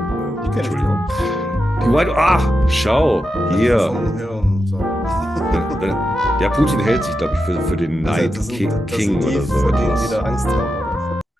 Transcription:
0.00 0.31 G4 medium
0.09 0.44 A#2 medium
0.09 0.64 D3 medium
0.09 0.64 F3 medium
0.09 0.65 G#3 medium
0.09 0.65 A#3 medium
0.09 0.65 F4 medium
0.36 0.51 F4 medium
0.46 0.81 G#2 medium
0.46 0.75 G4 medium
0.73 1.08 G#4 medium
0.82 0.94 G2 medium
0.94 1.06 F2 soft
1.06 1.18 D2 medium
1.06 1.61 C5 loud
1.18 1.53 F2 medium
1.18 1.39 D3 medium
1.18 1.40 F3 medium
1.18 1.40 G#3 medium
1.18 1.40 A#3 medium
1.18 1.40 F4 medium
1.53 1.89 G#1 medium
1.59 1.83 A#4 medium
1.77 1.89 D3 medium
1.77 1.89 F3 medium
1.77 1.90 G#3 medium
1.77 1.90 A#3 medium
1.77 1.90 F4 medium
1.81 1.96 C5 loud
1.90 2.25 A#1 medium
1.94 2.31 D5 medium
2.26 2.61 C2 medium
2.26 2.81 D#3 medium
2.26 2.81 F3 medium
2.26 2.82 A3 medium
2.26 2.82 C4 medium
2.26 2.82 F4 medium
2.26 2.87 C5 medium
2.62 2.98 D2 medium
2.87 3.03 A#4 medium
2.98 3.20 D#2 medium
2.98 3.23 C5 medium
3.21 3.69 D#5 loud
3.21 muted upright bass stroke soft
3.34 3.70 F2 medium
3.34 3.56 D#3 medium
3.34 3.56 F3 medium
3.34 3.56 A3 medium
3.34 3.56 C4 medium
3.34 3.56 F4 medium
3.70 4.05 G2 medium
3.93 4.06 D#3 medium
3.93 4.06 F3 medium
3.93 4.06 A3 medium
3.93 4.06 C4 medium
3.93 4.07 F4 medium
4.06 4.42 A2 medium
4.43 4.78 G2 medium
4.79 4.90 F2 medium
4.79 5.00 F3 medium
4.79 5.00 G3 medium
4.79 5.01 A#3 medium
4.79 5.01 D4 medium
4.79 5.01 G4 medium
4.79 5.03 G4 medium
4.90 5.02 D2 medium
5.02 5.14 A#1 medium
5.02 5.22 E4 loud
5.14 5.50 D#2 medium
5.21 5.43 F4 medium
5.39 5.85 F3 medium
5.39 5.86 G3 medium
5.39 5.86 A#3 medium
5.39 5.86 D4 medium
5.39 5.86 G4 medium
5.39 5.57 A4 loud
5.51 5.73 D2 medium
5.56 5.80 G4 medium
5.74 muted upright bass stroke soft
5.78 5.94 A4 medium
5.87 6.09 G1 medium
5.87 6.09 F3 medium
5.87 6.09 G3 medium
5.87 6.09 A#3 medium
5.87 6.09 D4 medium
5.87 6.09 G4 medium
5.92 6.17 A#4 medium
6.11 muted upright bass stroke soft
6.15 6.31 B4 loud
6.23 6.59 A#1 medium
6.23 6.44 F3 medium
6.23 6.45 G3 medium
6.23 6.45 A#3 medium
6.23 6.45 D4 medium
6.23 6.45 G4 medium
6.29 6.50 A#4 medium
6.51 6.66 D5 loud
6.59 6.95 C2 medium
6.59 6.81 E3 medium
6.59 6.81 G3 medium
6.59 6.81 A#3 medium
6.59 6.81 C4 medium
6.59 6.82 G4 medium
6.64 6.85 C5 medium
6.87 7.03 E5 loud
6.96 7.31 D2 medium
7.01 7.22 D5 medium
7.24 7.38 D#5 loud
7.32 7.67 E2 medium
7.36 7.71 E5 medium
7.55 7.67 D#3 medium
7.55 7.67 F3 medium
7.55 7.67 A3 medium
7.55 7.68 C4 medium
7.55 7.68 D#4 medium
7.68 8.03 F2 medium
8.03 8.39 G2 medium
8.03 8.24 D#3 medium
8.03 8.25 F3 medium
8.03 8.25 A3 medium
8.03 8.25 C4 medium
8.03 8.25 F4 medium
8.40 8.75 A2 loud
8.63 8.76 D#3 medium
8.63 8.77 F3 medium
8.63 8.77 A3 medium
8.63 8.77 C4 medium
8.63 8.78 D4 medium
8.76 9.11 F2 medium
9.12 9.48 C#2 medium
9.12 9.34 D#3 medium
9.12 9.34 F3 medium
9.12 9.34 A3 medium
9.12 9.34 C4 medium
9.12 9.34 F4 medium
9.48 9.84 C2 medium
9.48 9.71 C5 medium
9.72 10.18 D3 medium
9.72 10.18 F3 medium
9.72 10.19 G#3 medium
9.72 10.19 A#3 medium
9.72 10.19 G4 medium
9.72 9.89 D#5 loud
9.85 10.06 A#1 medium
9.85 10.08 D5 loud
10.07 10.24 F4 soft
10.07 muted upright bass stroke soft
10.21 10.55 C2 medium
10.21 10.45 G#4 medium
10.43 10.55 D3 medium
10.43 10.56 F3 medium
10.43 10.56 G#3 medium
10.43 10.56 A#3 medium
10.43 10.56 F4 medium
10.43 10.61 C5 loud
10.56 10.91 D2 medium
10.56 10.84 D5 loud
10.83 10.97 A#4 medium
10.92 11.21 F2 medium
10.92 11.21 C5 loud

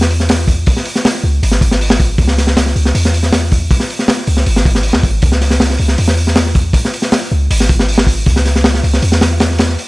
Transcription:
0.00 0.65 E2 medium
0.00 snare medium
0.10 open hi-hat medium
0.20 snare soft
0.29 snare loud
0.29 open hi-hat loud
0.39 snare soft
0.48 kick loud
0.48 open hi-hat medium
0.66 kick loud
0.66 open hi-hat medium
0.77 snare soft
0.85 open hi-hat medium
0.95 snare soft
1.05 snare loud
1.05 open hi-hat medium
1.15 snare soft
1.24 1.41 C#2 medium
1.43 2.17 G#1 medium
1.43 open hi-hat medium
1.51 snare soft
1.61 kick medium
1.61 open hi-hat medium
1.71 snare medium
1.81 open hi-hat medium
1.90 snare loud
2.00 kick loud
2.00 open hi-hat medium
2.18 2.74 C#2 loud
2.18 kick loud
2.18 open hi-hat medium
2.27 snare medium
2.38 snare soft
2.38 open hi-hat medium
2.47 snare medium
2.57 snare loud
2.57 open hi-hat loud
2.66 snare medium
2.76 2.93 C#2 medium
2.76 open hi-hat medium
2.85 snare soft
2.95 3.69 E2 medium
2.95 open hi-hat medium
3.05 snare medium
3.14 open hi-hat medium
3.23 snare soft
3.33 snare loud
3.33 open hi-hat medium
3.42 snare soft
3.51 kick medium
3.51 open hi-hat medium
3.71 kick loud
3.71 open hi-hat medium
3.80 snare medium
3.90 open hi-hat medium
3.99 snare soft
4.08 snare loud
4.08 open hi-hat medium
4.17 snare soft
4.27 4.45 C#2 medium
4.27 open hi-hat medium
4.37 snare soft
4.46 4.96 G#1 medium
4.46 open hi-hat medium
4.56 snare medium
4.65 kick loud
4.65 open hi-hat medium
4.75 snare medium
4.83 open hi-hat medium
4.93 5.03 E2 loud
4.93 snare loud
5.03 5.21 G#1 medium
5.03 kick loud
5.03 open hi-hat medium
5.22 5.78 C#2 loud
5.22 kick loud
5.22 open hi-hat medium
5.32 snare medium
5.41 snare soft
5.41 open hi-hat medium
5.50 snare medium
5.60 snare loud
5.60 open hi-hat medium
5.70 snare medium
5.78 5.97 C#2 medium
5.78 open hi-hat medium
5.88 snare soft
5.98 6.73 E2 medium
5.98 open hi-hat medium
6.08 snare medium
6.17 open hi-hat medium
6.27 snare soft
6.36 snare loud
6.36 open hi-hat loud
6.46 snare soft
6.55 kick loud
6.55 open hi-hat medium
6.73 kick loud
6.73 open hi-hat medium
6.85 snare soft
6.93 open hi-hat medium
7.02 snare soft
7.12 snare loud
7.12 open hi-hat medium
7.21 snare soft
7.32 7.49 C#2 medium
7.51 8.25 G#1 medium
7.51 open hi-hat loud
7.60 snare medium
7.69 kick loud
7.69 open hi-hat medium
7.79 snare medium
7.88 open hi-hat medium
7.98 snare loud
8.07 kick medium
8.07 open hi-hat medium
8.26 8.82 C#2 loud
8.26 kick loud
8.26 open hi-hat medium
8.36 snare medium
8.45 snare soft
8.45 open hi-hat medium
8.56 snare soft
8.64 snare loud
8.64 open hi-hat medium
8.74 snare medium
8.83 9.01 C#2 medium
8.83 open hi-hat medium
8.94 snare soft
9.02 9.77 E2 medium
9.02 open hi-hat medium
9.12 snare medium
9.21 snare loud
9.21 open hi-hat medium
9.31 snare soft
9.40 snare loud
9.40 open hi-hat medium
9.51 snare soft
9.58 snare loud
9.58 open hi-hat medium
9.69 snare soft
9.79 open hi-hat medium

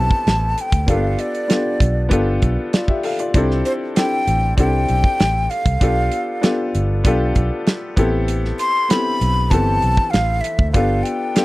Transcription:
0.00 0.90 B3 medium
0.00 0.90 C4 medium
0.00 0.90 E4 medium
0.00 0.89 G4 medium
0.00 0.89 G#4 soft
0.00 0.90 A4 medium
0.00 0.62 A5 loud
0.11 kick medium
0.27 0.53 A1 medium
0.27 snare loud
0.27 closed hi-hat medium
0.58 0.91 G5 medium
0.58 closed hi-hat medium
0.72 0.90 D2 medium
0.72 kick loud
0.72 closed hi-hat medium
0.86 1.15 G1 medium
0.86 0.94 A#3 medium
0.86 1.46 D4 medium
0.86 1.46 F4 medium
0.86 1.46 G4 medium
0.86 1.47 A4 medium
0.86 1.21 F5 medium
0.86 kick loud
0.86 closed hi-hat medium
0.93 1.46 B3 medium
1.19 2.12 D5 medium
1.19 closed hi-hat medium
1.35 closed hi-hat soft
1.48 2.07 B3 medium
1.48 2.07 D4 medium
1.48 2.07 F4 soft
1.48 2.08 G4 soft
1.48 2.08 A4 medium
1.48 snare medium
1.48 closed hi-hat medium
1.80 2.07 B1 medium
1.80 kick medium
1.80 closed hi-hat medium
2.09 2.38 G1 medium
2.09 3.26 B3 medium
2.09 3.27 D4 medium
2.09 2.72 F4 medium
2.09 2.73 G4 medium
2.09 2.74 A4 medium
2.09 kick medium
2.09 closed hi-hat loud
2.42 2.56 B1 medium
2.42 kick medium
2.42 closed hi-hat medium
2.73 2.88 F4 soft
2.73 2.88 D5 medium
2.73 snare loud
2.73 closed hi-hat medium
2.88 3.03 G4 medium
2.88 3.03 E5 medium
2.88 kick medium
3.03 3.19 A4 medium
3.03 3.19 F5 medium
3.03 open hi-hat medium
3.19 3.49 F4 soft
3.19 3.49 D5 medium
3.19 closed hi-hat medium
3.34 3.62 C2 medium
3.34 3.92 C4 medium
3.34 3.92 D4 medium
3.34 3.93 E4 medium
3.34 3.93 G4 medium
3.34 3.94 A4 medium
3.34 kick loud
3.34 closed hi-hat medium
3.51 snare soft
3.65 3.72 C5 medium
3.65 closed hi-hat medium
3.95 4.54 C4 medium
3.95 4.54 D4 medium
3.95 4.54 E4 soft
3.95 4.55 G4 medium
3.95 4.55 A4 medium
3.95 4.54 G5 medium
3.95 snare medium
3.95 closed hi-hat medium
4.27 4.54 A1 medium
4.27 closed hi-hat medium
4.57 4.85 C2 medium
4.57 5.73 C4 medium
4.57 5.73 D4 medium
4.57 5.74 E4 medium
4.57 5.74 G4 medium
4.57 5.75 A4 medium
4.57 5.52 G5 medium
4.57 kick medium
4.57 closed hi-hat medium
4.89 5.03 B1 medium
4.89 closed hi-hat medium
5.04 kick medium
5.20 5.47 A1 medium
5.20 snare loud
5.20 closed hi-hat medium
5.50 6.43 F5 medium
5.50 closed hi-hat medium
5.66 5.79 C2 medium
5.66 kick medium
5.66 closed hi-hat medium
5.80 6.08 B1 loud
5.80 6.39 B3 medium
5.80 6.39 D4 medium
5.80 6.39 F4 medium
5.80 6.40 G4 medium
5.80 6.40 A4 medium
5.80 kick loud
5.80 closed hi-hat medium
6.12 closed hi-hat medium
6.41 7.00 B3 medium
6.41 7.00 D4 medium
6.41 7.01 F4 medium
6.41 7.01 G4 medium
6.41 7.02 A4 medium
6.41 snare loud
6.41 closed hi-hat medium
6.75 7.01 G1 medium
6.75 closed hi-hat medium
7.04 7.32 B1 medium
7.04 7.95 B3 medium
7.04 7.97 D4 medium
7.04 7.98 F4 medium
7.04 7.97 G4 medium
7.04 7.98 A4 medium
7.04 kick medium
7.04 closed hi-hat medium
7.35 7.49 B1 medium
7.35 kick medium
7.35 closed hi-hat medium
7.67 snare loud
7.67 closed hi-hat medium
7.96 8.51 A1 medium
7.96 8.83 B3 medium
7.96 8.84 C4 medium
7.96 8.84 E4 medium
7.96 8.85 G4 medium
7.96 8.85 A4 medium
7.96 kick loud
7.96 closed hi-hat medium
8.28 closed hi-hat medium
8.45 snare soft
8.59 8.92 C6 loud
8.59 closed hi-hat medium
8.89 9.47 B3 medium
8.89 9.48 C4 medium
8.89 9.48 E4 medium
8.89 9.48 G4 medium
8.89 9.49 A4 medium
8.89 9.52 B5 loud
8.89 snare loud
8.89 closed hi-hat medium
9.21 9.53 B1 medium
9.21 closed hi-hat medium
9.50 9.78 G1 medium
9.50 10.67 E3 medium
9.50 10.66 B3 medium
9.50 10.67 C4 medium
9.50 10.68 G4 medium
9.50 10.68 A4 medium
9.50 10.12 A5 loud
9.50 kick medium
9.50 closed hi-hat medium
9.82 9.96 B1 medium
9.82 closed hi-hat medium
9.97 kick medium
10.10 10.40 A1 medium
10.10 10.42 F5 medium
10.10 snare loud
10.10 closed hi-hat medium
10.41 10.71 E5 medium
10.41 closed hi-hat medium
10.59 10.72 D2 medium
10.59 kick loud
10.72 11.01 G1 loud
10.72 11.32 B3 medium
10.72 11.32 D4 medium
10.72 11.32 F4 medium
10.72 11.33 G4 medium
10.72 11.05 F5 medium
10.72 kick loud
10.72 closed hi-hat medium
10.77 11.33 A4 medium
11.03 11.45 G5 medium
11.03 closed hi-hat medium
11.35 11.45 B3 medium
11.35 11.45 D4 medium
11.35 11.45 F4 soft
11.35 11.45 G4 medium
11.35 11.45 A4 medium
11.35 snare medium
11.35 closed hi-hat medium

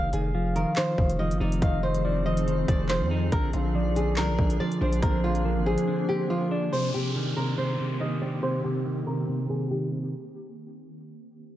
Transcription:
0.00 0.12 F1 loud
0.00 0.12 D#3 medium
0.00 6.69 F3 medium
0.00 3.29 C4 medium
0.00 3.29 D#4 medium
0.00 6.69 G#4 medium
0.13 0.65 F1 loud
0.13 0.34 D#3 medium
0.13 0.53 G#4 medium
0.13 closed hi-hat medium
0.34 1.18 F3 medium
0.34 1.15 F5 medium
0.56 0.76 D#3 medium
0.56 0.72 A#4 medium
0.56 closed hi-hat medium
0.76 0.97 D#3 medium
0.76 1.17 C5 loud
0.76 snare loud
0.76 clap loud
0.76 closed hi-hat medium
0.98 1.32 F1 loud
0.98 1.61 D#3 medium
0.98 kick loud
1.10 closed hi-hat medium
1.19 2.04 F3 medium
1.19 1.36 D#5 medium
1.31 1.40 G1 loud
1.31 closed hi-hat medium
1.40 1.61 F1 loud
1.40 2.47 D#4 medium
1.40 1.58 D5 medium
1.52 closed hi-hat medium
1.62 2.64 F1 loud
1.62 1.82 D#3 medium
1.62 2.02 D#5 loud
1.62 1.79 F5 medium
1.62 kick loud
1.62 closed hi-hat medium
1.83 2.25 D#3 medium
1.83 2.23 C5 medium
1.95 closed hi-hat medium
2.04 2.88 F3 medium
2.04 2.25 D5 medium
2.26 2.46 D#3 medium
2.26 3.28 C5 loud
2.26 2.66 D#5 medium
2.37 closed hi-hat medium
2.47 2.68 D#3 medium
2.47 closed hi-hat medium
2.68 3.02 F1 loud
2.68 3.32 D#3 medium
2.68 2.85 D5 medium
2.68 kick loud
2.68 closed hi-hat medium
2.89 3.32 F3 medium
2.89 3.06 C5 medium
2.89 snare loud
2.89 clap loud
2.89 closed hi-hat medium
3.01 3.31 F2 loud
3.11 3.32 D#4 medium
3.32 3.53 A#1 loud
3.32 3.52 D3 loud
3.32 6.69 A#3 medium
3.32 6.69 D4 medium
3.32 3.49 A#4 medium
3.32 kick loud
3.32 closed hi-hat medium
3.53 4.19 A#1 loud
3.53 3.95 D3 medium
3.53 3.94 F4 medium
3.53 closed hi-hat medium
3.75 4.59 F3 medium
3.75 4.56 D5 loud
3.96 4.16 D3 medium
3.96 4.13 G#4 medium
3.96 closed hi-hat medium
4.17 4.30 C2 medium
4.17 4.37 D3 loud
4.17 4.57 A#4 loud
4.17 snare loud
4.17 clap loud
4.17 closed hi-hat medium
4.29 4.38 A#1 loud
4.38 4.59 A#1 loud
4.38 5.01 D3 medium
4.38 kick loud
4.50 closed hi-hat medium
4.60 5.44 F3 medium
4.60 4.77 D5 medium
4.72 closed hi-hat medium
4.81 5.02 A#1 loud
4.81 5.87 D4 medium
4.81 4.98 C5 medium
4.93 closed hi-hat medium
5.02 5.58 A#1 loud
5.02 5.23 D3 medium
5.02 5.19 A#4 medium
5.02 5.42 C5 loud
5.02 kick loud
5.02 closed hi-hat medium
5.24 5.65 D3 medium
5.24 5.64 F4 medium
5.35 closed hi-hat medium
5.45 6.29 F3 medium
5.45 5.65 A#4 medium
5.56 5.76 G#1 loud
5.66 5.86 D3 medium
5.66 6.06 G#4 medium
5.66 6.47 C5 loud
5.78 closed hi-hat medium
5.88 6.08 D3 medium
6.09 6.73 D3 medium
6.09 6.25 G4 medium
6.30 6.72 F3 medium
6.30 6.47 F4 medium
6.51 6.73 D4 medium
6.51 6.72 D5 medium
6.72 6.93 C3 medium
6.72 10.10 D#3 medium
6.72 10.10 A#3 medium
6.72 10.10 C4 medium
6.72 10.10 G4 medium
6.72 6.89 C5 medium
6.72 downlifter medium
6.94 7.35 C3 medium
6.94 7.34 G4 medium
7.15 7.99 D#3 medium
7.37 7.57 C3 medium
7.37 7.53 A#4 medium
7.58 7.78 C3 medium
7.58 7.98 C5 medium
7.79 8.42 C3 medium
8.00 8.84 D#3 medium
8.00 8.17 D#5 medium
8.22 9.28 C4 medium
8.22 8.38 D5 medium
8.43 8.63 C3 medium
8.43 8.60 C5 medium
8.64 9.05 C3 medium
8.64 9.04 G4 medium
8.85 9.69 D#3 medium
9.07 9.27 C3 medium
9.07 9.47 A#4 medium
9.28 9.48 C3 medium
9.49 10.13 C3 medium
9.49 9.66 G#4 medium
9.71 10.13 D#3 medium
9.71 9.87 G4 medium
9.92 10.13 C4 medium

